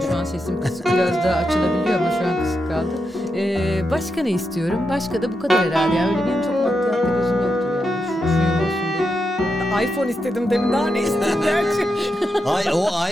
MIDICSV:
0, 0, Header, 1, 3, 480
1, 0, Start_track
1, 0, Tempo, 389105
1, 63, Time_signature, 3, 2, 24, 8
1, 15822, End_track
2, 0, Start_track
2, 0, Title_t, "Tenor saxophone"
2, 0, Program_c, 0, 66
2, 0, Note_on_c, 0, 61, 73
2, 379, Note_off_c, 0, 61, 0
2, 1054, Note_on_c, 0, 66, 100
2, 1376, Note_on_c, 0, 65, 96
2, 1395, Note_off_c, 0, 66, 0
2, 1821, Note_off_c, 0, 65, 0
2, 1828, Note_on_c, 0, 63, 88
2, 2266, Note_off_c, 0, 63, 0
2, 2294, Note_on_c, 0, 66, 85
2, 2449, Note_on_c, 0, 65, 92
2, 2467, Note_off_c, 0, 66, 0
2, 2745, Note_off_c, 0, 65, 0
2, 2752, Note_on_c, 0, 66, 82
2, 3206, Note_off_c, 0, 66, 0
2, 6786, Note_on_c, 0, 66, 100
2, 6923, Note_off_c, 0, 66, 0
2, 7100, Note_on_c, 0, 64, 96
2, 7582, Note_on_c, 0, 62, 86
2, 7600, Note_off_c, 0, 64, 0
2, 8049, Note_on_c, 0, 61, 78
2, 8068, Note_off_c, 0, 62, 0
2, 8210, Note_on_c, 0, 59, 84
2, 8228, Note_off_c, 0, 61, 0
2, 8524, Note_off_c, 0, 59, 0
2, 8543, Note_on_c, 0, 59, 81
2, 9615, Note_off_c, 0, 59, 0
2, 9667, Note_on_c, 0, 66, 85
2, 9977, Note_on_c, 0, 64, 80
2, 9996, Note_off_c, 0, 66, 0
2, 10142, Note_on_c, 0, 66, 96
2, 10161, Note_off_c, 0, 64, 0
2, 10603, Note_on_c, 0, 67, 105
2, 10621, Note_off_c, 0, 66, 0
2, 11089, Note_on_c, 0, 66, 95
2, 11107, Note_off_c, 0, 67, 0
2, 11574, Note_on_c, 0, 67, 100
2, 11593, Note_off_c, 0, 66, 0
2, 12538, Note_off_c, 0, 67, 0
2, 13016, Note_on_c, 0, 68, 85
2, 15822, Note_off_c, 0, 68, 0
2, 15822, End_track
3, 0, Start_track
3, 0, Title_t, "Grand piano"
3, 0, Program_c, 1, 0
3, 85, Note_on_c, 1, 39, 67
3, 489, Note_off_c, 1, 39, 0
3, 554, Note_on_c, 1, 56, 53
3, 558, Note_on_c, 1, 58, 45
3, 568, Note_on_c, 1, 66, 55
3, 572, Note_on_c, 1, 59, 45
3, 875, Note_off_c, 1, 56, 0
3, 877, Note_off_c, 1, 58, 0
3, 882, Note_off_c, 1, 66, 0
3, 884, Note_off_c, 1, 59, 0
3, 1038, Note_on_c, 1, 56, 50
3, 1040, Note_on_c, 1, 66, 54
3, 1042, Note_on_c, 1, 58, 42
3, 1046, Note_on_c, 1, 59, 45
3, 1357, Note_off_c, 1, 56, 0
3, 1358, Note_off_c, 1, 66, 0
3, 1359, Note_off_c, 1, 58, 0
3, 1361, Note_off_c, 1, 59, 0
3, 1519, Note_on_c, 1, 39, 73
3, 1925, Note_off_c, 1, 39, 0
3, 1968, Note_on_c, 1, 56, 49
3, 1972, Note_on_c, 1, 58, 46
3, 1982, Note_on_c, 1, 59, 48
3, 1990, Note_on_c, 1, 66, 61
3, 2302, Note_off_c, 1, 56, 0
3, 2304, Note_off_c, 1, 58, 0
3, 2309, Note_off_c, 1, 59, 0
3, 2313, Note_off_c, 1, 66, 0
3, 2462, Note_on_c, 1, 56, 50
3, 2464, Note_on_c, 1, 59, 44
3, 2465, Note_on_c, 1, 58, 44
3, 2469, Note_on_c, 1, 66, 56
3, 2788, Note_off_c, 1, 56, 0
3, 2789, Note_off_c, 1, 59, 0
3, 2790, Note_off_c, 1, 58, 0
3, 2792, Note_off_c, 1, 66, 0
3, 2917, Note_on_c, 1, 51, 73
3, 2925, Note_on_c, 1, 39, 70
3, 3342, Note_off_c, 1, 51, 0
3, 3346, Note_off_c, 1, 39, 0
3, 3378, Note_on_c, 1, 56, 52
3, 3387, Note_on_c, 1, 58, 46
3, 3393, Note_on_c, 1, 66, 55
3, 3397, Note_on_c, 1, 59, 46
3, 3726, Note_off_c, 1, 56, 0
3, 3731, Note_off_c, 1, 58, 0
3, 3733, Note_off_c, 1, 66, 0
3, 3735, Note_off_c, 1, 59, 0
3, 3876, Note_on_c, 1, 66, 53
3, 3879, Note_on_c, 1, 56, 48
3, 3880, Note_on_c, 1, 58, 47
3, 3883, Note_on_c, 1, 59, 43
3, 4215, Note_off_c, 1, 66, 0
3, 4216, Note_off_c, 1, 56, 0
3, 4216, Note_off_c, 1, 58, 0
3, 4218, Note_off_c, 1, 59, 0
3, 4382, Note_on_c, 1, 40, 68
3, 4795, Note_off_c, 1, 40, 0
3, 4838, Note_on_c, 1, 55, 46
3, 4842, Note_on_c, 1, 62, 48
3, 4850, Note_on_c, 1, 64, 48
3, 4856, Note_on_c, 1, 66, 61
3, 5175, Note_off_c, 1, 55, 0
3, 5177, Note_off_c, 1, 62, 0
3, 5181, Note_off_c, 1, 64, 0
3, 5184, Note_off_c, 1, 66, 0
3, 5328, Note_on_c, 1, 55, 49
3, 5331, Note_on_c, 1, 64, 49
3, 5331, Note_on_c, 1, 66, 53
3, 5335, Note_on_c, 1, 62, 44
3, 5660, Note_off_c, 1, 55, 0
3, 5661, Note_off_c, 1, 64, 0
3, 5661, Note_off_c, 1, 66, 0
3, 5663, Note_off_c, 1, 62, 0
3, 5799, Note_on_c, 1, 35, 73
3, 6222, Note_off_c, 1, 35, 0
3, 6290, Note_on_c, 1, 55, 53
3, 6292, Note_on_c, 1, 62, 50
3, 6293, Note_on_c, 1, 64, 48
3, 6295, Note_on_c, 1, 66, 54
3, 6621, Note_off_c, 1, 55, 0
3, 6621, Note_off_c, 1, 62, 0
3, 6622, Note_off_c, 1, 64, 0
3, 6623, Note_off_c, 1, 66, 0
3, 6755, Note_on_c, 1, 55, 51
3, 6760, Note_on_c, 1, 64, 49
3, 6767, Note_on_c, 1, 62, 45
3, 6774, Note_on_c, 1, 66, 56
3, 7093, Note_off_c, 1, 55, 0
3, 7096, Note_off_c, 1, 64, 0
3, 7099, Note_off_c, 1, 62, 0
3, 7103, Note_off_c, 1, 66, 0
3, 7255, Note_on_c, 1, 35, 75
3, 7670, Note_off_c, 1, 35, 0
3, 7725, Note_on_c, 1, 55, 50
3, 7725, Note_on_c, 1, 62, 47
3, 7727, Note_on_c, 1, 64, 49
3, 7728, Note_on_c, 1, 66, 58
3, 8058, Note_off_c, 1, 55, 0
3, 8058, Note_off_c, 1, 62, 0
3, 8059, Note_off_c, 1, 64, 0
3, 8059, Note_off_c, 1, 66, 0
3, 8204, Note_on_c, 1, 55, 50
3, 8207, Note_on_c, 1, 62, 44
3, 8211, Note_on_c, 1, 64, 47
3, 8214, Note_on_c, 1, 66, 54
3, 8537, Note_off_c, 1, 55, 0
3, 8539, Note_off_c, 1, 62, 0
3, 8541, Note_off_c, 1, 64, 0
3, 8543, Note_off_c, 1, 66, 0
3, 8674, Note_on_c, 1, 35, 69
3, 9099, Note_off_c, 1, 35, 0
3, 9159, Note_on_c, 1, 55, 53
3, 9168, Note_on_c, 1, 64, 50
3, 9173, Note_on_c, 1, 66, 55
3, 9177, Note_on_c, 1, 62, 44
3, 9495, Note_off_c, 1, 55, 0
3, 9500, Note_off_c, 1, 64, 0
3, 9503, Note_off_c, 1, 66, 0
3, 9504, Note_off_c, 1, 62, 0
3, 9643, Note_on_c, 1, 55, 49
3, 9652, Note_on_c, 1, 64, 47
3, 9657, Note_on_c, 1, 66, 55
3, 9659, Note_on_c, 1, 62, 46
3, 9977, Note_off_c, 1, 55, 0
3, 9982, Note_off_c, 1, 64, 0
3, 9985, Note_off_c, 1, 62, 0
3, 9985, Note_off_c, 1, 66, 0
3, 10128, Note_on_c, 1, 52, 71
3, 10138, Note_on_c, 1, 40, 67
3, 10547, Note_off_c, 1, 52, 0
3, 10553, Note_off_c, 1, 40, 0
3, 10602, Note_on_c, 1, 55, 52
3, 10608, Note_on_c, 1, 62, 45
3, 10611, Note_on_c, 1, 64, 45
3, 10611, Note_on_c, 1, 66, 60
3, 10937, Note_off_c, 1, 55, 0
3, 10940, Note_off_c, 1, 62, 0
3, 10942, Note_off_c, 1, 64, 0
3, 10942, Note_off_c, 1, 66, 0
3, 11075, Note_on_c, 1, 55, 53
3, 11085, Note_on_c, 1, 64, 44
3, 11086, Note_on_c, 1, 62, 46
3, 11087, Note_on_c, 1, 66, 57
3, 11414, Note_off_c, 1, 55, 0
3, 11419, Note_off_c, 1, 64, 0
3, 11420, Note_off_c, 1, 62, 0
3, 11420, Note_off_c, 1, 66, 0
3, 11579, Note_on_c, 1, 35, 74
3, 11994, Note_off_c, 1, 35, 0
3, 12054, Note_on_c, 1, 55, 50
3, 12055, Note_on_c, 1, 62, 48
3, 12063, Note_on_c, 1, 64, 47
3, 12064, Note_on_c, 1, 66, 57
3, 12385, Note_off_c, 1, 55, 0
3, 12385, Note_off_c, 1, 62, 0
3, 12389, Note_off_c, 1, 64, 0
3, 12390, Note_off_c, 1, 66, 0
3, 12538, Note_on_c, 1, 55, 47
3, 12546, Note_on_c, 1, 62, 44
3, 12552, Note_on_c, 1, 66, 54
3, 12556, Note_on_c, 1, 64, 43
3, 12867, Note_off_c, 1, 55, 0
3, 12871, Note_off_c, 1, 62, 0
3, 12874, Note_off_c, 1, 66, 0
3, 12876, Note_off_c, 1, 64, 0
3, 12885, Note_on_c, 1, 44, 63
3, 12962, Note_on_c, 1, 56, 57
3, 13040, Note_on_c, 1, 58, 62
3, 13113, Note_on_c, 1, 59, 55
3, 13190, Note_on_c, 1, 66, 68
3, 13506, Note_on_c, 1, 70, 42
3, 13609, Note_on_c, 1, 73, 41
3, 13710, Note_on_c, 1, 77, 36
3, 13819, Note_on_c, 1, 80, 37
3, 13942, Note_on_c, 1, 83, 34
3, 14076, Note_on_c, 1, 87, 31
3, 14220, Note_on_c, 1, 90, 30
3, 14375, Note_on_c, 1, 94, 29
3, 15822, Note_off_c, 1, 44, 0
3, 15822, Note_off_c, 1, 56, 0
3, 15822, Note_off_c, 1, 58, 0
3, 15822, Note_off_c, 1, 59, 0
3, 15822, Note_off_c, 1, 66, 0
3, 15822, Note_off_c, 1, 70, 0
3, 15822, Note_off_c, 1, 73, 0
3, 15822, Note_off_c, 1, 77, 0
3, 15822, Note_off_c, 1, 80, 0
3, 15822, Note_off_c, 1, 83, 0
3, 15822, Note_off_c, 1, 87, 0
3, 15822, Note_off_c, 1, 90, 0
3, 15822, Note_off_c, 1, 94, 0
3, 15822, End_track
0, 0, End_of_file